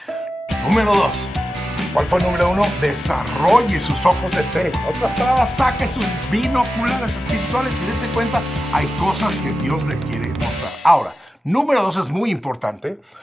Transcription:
0.08 E5
0.49 C2 C3 G3 C4 E4 G5, kick, closed hi-hat
0.70 C2 G3 C4 E4, kick, closed hi-hat
0.91 C2 C3 G3 C4 E4 G5, snare, closed hi-hat
1.14 C2, closed hi-hat
1.33 B1 B2 G3 B3 D4 F#5, kick, closed hi-hat
1.55 B1 B2 G3 B3 D4, closed hi-hat
1.76 D#2 B2 G3 B3 D4, snare, closed hi-hat
1.98 E1 E3 G3 B3 E4, kick, closed hi-hat
2.18 E1 E3 G3 B3 E4 E5, kick, closed hi-hat
2.41 E1 G3 B3 E4, kick, closed hi-hat
2.62 C#2 E3 G3 B3 E4 D5, snare, closed hi-hat
2.83 D2 D3 A3 C4 F#4, closed hi-hat
3.05 D2, kick, closed hi-hat
3.25 D2 D3 A3 C4 F#4, closed hi-hat
3.47 D2 D3 A3 C4 F#4, snare, closed hi-hat
3.52 F#5
3.68 A3 C4 F#4, kick, closed hi-hat
3.83 A5
3.89 C2 C3 G3 C4 E4 G5, kick, closed hi-hat
4.11 C2 G3 C4 E4, kick, closed hi-hat
4.32 C2 C3 G3 C4 E4 G5, snare, closed hi-hat
4.53 A1, closed hi-hat
4.73 B1 B2 G3 B3 D4 A5, kick, closed hi-hat
4.94 B1 B2 G3 B3 D4, closed hi-hat
5.05 G5
5.15 B1 B2 G3 B3 D4, snare, closed hi-hat
5.36 E1 E3 G3 B3 E4 F#5, kick, closed hi-hat
5.57 E1 E3 G3 B3 E4 G5, kick, closed hi-hat
5.79 E1 G3 B3 E4, kick, closed hi-hat
6.00 B1 E3 G3 B3 F#5, snare, closed hi-hat
6.04 E4
6.22 C2 C3 G3 C4 E4, closed hi-hat
6.43 C2 E5, kick, closed hi-hat
6.64 C2 C3 G3 C4 E4, closed hi-hat
6.85 C2 C3 G3 C4 E4, snare, closed hi-hat
7.05 G3 C4 E4, kick, closed hi-hat
7.26 D2 D3 A3 C4 F#4 C5 D5, kick, crash
7.50 kick, crash
7.62 crash
7.71 kick, crash
7.83 crash
7.93 kick, crash
8.04 crash
8.14 kick, crash
8.24 crash
8.35 kick, crash
8.46 crash
8.56 kick, crash
8.67 crash
8.77 kick, crash
8.88 crash
8.98 kick, crash
9.09 crash
9.20 snare
9.29 snare
9.39 high tom
9.50 high tom
9.60 high tom
9.70 mid tom
9.81 mid tom
9.91 mid tom
10.02 mid tom
10.13 mid tom
10.24 floor tom
10.35 floor tom
10.40 D2 D3 A3 C4 F#4 D5, kick, snare, crash
10.44 C5

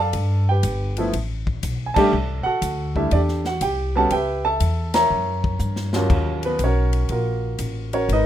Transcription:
Already playing: F#2 A5
0.00 A4 D5 F5
0.13 G2, kick, ride
0.49 G4 B4 G5
0.63 G1, kick, hi-hat pedal, ride
0.97 F3 A3 B3 E4, ride
1.13 A1, kick, ride
1.47 kick
1.63 B1, kick, hi-hat pedal, ride
1.86 G#5
1.94 G3 A3 D4 G4 A4 D5 E5 A5, muted upright bass stroke, kick, crash
2.13 C2
2.43 F#4 A4 F#5, muted upright bass stroke
2.62 D2, kick, hi-hat pedal, ride
2.96 G3 A3 D4 E4 E5, kick
3.11 E2 D4 G4 A4 D5, kick, ride
3.28 snare
3.45 F#5, snare
3.49 F#4
3.61 C2 G4 G5, kick, hi-hat pedal, ride
3.95 G3 B3 C#4 F#4 A4 A5
4.10 C#2 G4 B4 E5 G5, kick, ride
4.45 A4 E5 A5
4.60 E2, kick, hi-hat pedal, ride
4.94 A#4 C#5 E5 A#5, snare, ride
5.10 F#2
5.44 kick
5.59 G2, hi-hat pedal
5.76 snare
5.93 D#2 F#3 A#3 C#4 F4, snare
6.10 D#2, kick, crash
6.43 B3 B4, ride
6.59 B1, kick, hi-hat pedal, ride
6.64 C#4 F#4 A#4 C#5
6.93 ride
7.09 A#1 A#3 F4 F#4 A#4, kick, ride
7.59 A1, kick, hi-hat pedal, ride
7.93 C#4 F#4 A#4 C#5, ride
8.09 G#1, kick, ride
8.13 D#4 A#4 B4 D#5

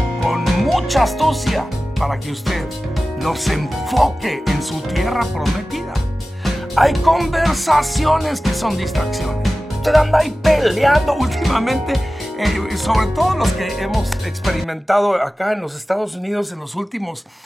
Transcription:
Already playing: A#1 F3 A#3 C4 A#4 F5
0.21 A#2 C#4 A#4, ride
0.45 A#1 F4 C5, kick, snare, clap, ride
0.59 floor tom
0.72 A#1, ride
0.84 F4 C#5
0.96 G#3 A#3 C4 G#4 D#5, kick, closed hi-hat
1.21 G#1, closed hi-hat, floor tom
1.46 kick, snare, clap, closed hi-hat
1.71 G#1 C#4 A#4, closed hi-hat, floor tom
1.96 G#1, kick, closed hi-hat
2.21 G#2, closed hi-hat
2.46 G#1 D#4 C5, kick, snare, clap, closed hi-hat
2.71 G#1, closed hi-hat
2.84 F4 C#5, floor tom
2.96 D#2 F#3 A#3 D#4 F#4 D#5, kick, closed hi-hat
3.21 D#2, closed hi-hat, floor tom
3.46 kick, snare, clap, closed hi-hat
3.62 G#5
3.71 D#2 A#4 F#5, closed hi-hat, floor tom
3.96 D#2, kick, closed hi-hat
4.21 D#3 F#3 A#3 D#4, closed hi-hat
4.46 D#2 D#4 A#4, kick, snare, clap, closed hi-hat
4.70 D#2, closed hi-hat
4.83 D#4 C5, floor tom
4.95 F#1 F#3 A#3 C#4 F#4 C#5, kick, closed hi-hat
5.20 F#1, closed hi-hat, floor tom
5.45 kick, snare, clap, closed hi-hat
5.70 F#1 C#4 A#4, closed hi-hat
5.95 F#1, kick, closed hi-hat
6.19 F#2, closed hi-hat
6.45 F#1 F4 C5, kick, snare, clap, closed hi-hat
6.70 F1 F3 G#3 C#4, closed hi-hat
6.83 F4 C#5, floor tom
6.95 F4 C#5, kick, closed hi-hat
7.20 F1, closed hi-hat, floor tom
7.45 kick, snare, clap, closed hi-hat
7.70 F1 G#4 F5, closed hi-hat
7.95 F1, kick, closed hi-hat
8.20 F2, closed hi-hat
8.44 F1 F4 C5, kick, snare, clap, closed hi-hat
8.69 F1, closed hi-hat
8.82 F4 C#5, floor tom
8.94 G#1 G#3 A#3 C4 G#4 D#5, kick, closed hi-hat
9.20 G#1, closed hi-hat, floor tom
9.45 kick, snare, clap, closed hi-hat
9.70 G#1 C#4 A#4, closed hi-hat, floor tom
9.95 G#1, kick, closed hi-hat
10.20 G#2, closed hi-hat
10.44 G#1 D#4 C5, kick, snare, clap, closed hi-hat
10.58 snare
10.69 G#1, closed hi-hat
10.82 F4 C#5, floor tom
10.94 D#2 F#3 A#3 D#4 F#4 D#5, kick, closed hi-hat
11.20 D#2, closed hi-hat, floor tom
11.31 G#4 F5
11.44 kick, snare, clap, closed hi-hat
11.67 D#2 F#5, closed hi-hat, floor tom
11.71 A#4
11.95 D#2, kick, closed hi-hat
12.19 D#3 F#3 A#3 D#4, closed hi-hat
12.42 D#2 A#4, kick, snare, clap, closed hi-hat
12.47 D#4
12.70 D#2, closed hi-hat
12.79 C5, floor tom
12.84 D#4
12.93 F#1 F#3 A#3 C#4 F#4 C#5, kick, closed hi-hat
13.19 F#1, closed hi-hat, floor tom
13.33 D#5
13.42 C#5, kick, snare, clap, closed hi-hat
13.52 C5
13.61 C#5
13.68 F#1 C#4 A#4, closed hi-hat
13.94 F#1, kick, closed hi-hat
14.19 F#2, closed hi-hat
14.44 F#1 D#4 C5, kick, snare, clap, closed hi-hat
14.58 snare

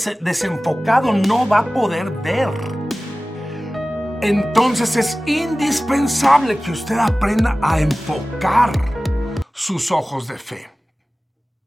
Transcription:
0.41 G#2 D#3 B3 G#4 B4
1.03 C#5
1.24 snare
1.66 B4
2.28 A#4
2.91 snare
3.74 D#2 A#3 F#4 D#5
4.37 D#5
4.57 snare
4.99 F#5
5.62 G#5
6.24 snare
7.07 C#2 C#3 G#3 E4 B4, kick
7.39 kick
7.70 C#5, kick
7.91 snare
8.33 B4
8.74 kick
8.95 A#4
9.05 kick
9.37 kick

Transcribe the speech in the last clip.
desenfocado no va a poder ver entonces es indispensable que usted aprenda a enfocar sus ojos de fe.